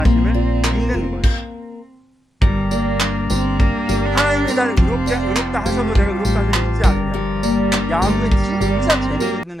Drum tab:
CC |----x---|--------|--------|--------|
TB |--------|-x-x-x-x|-x-x-x-x|-x-x-x-x|
CP |--x-----|--x---x-|--x---x-|--x---x-|
BD |o---o---|o---o---|o---o--o|----o---|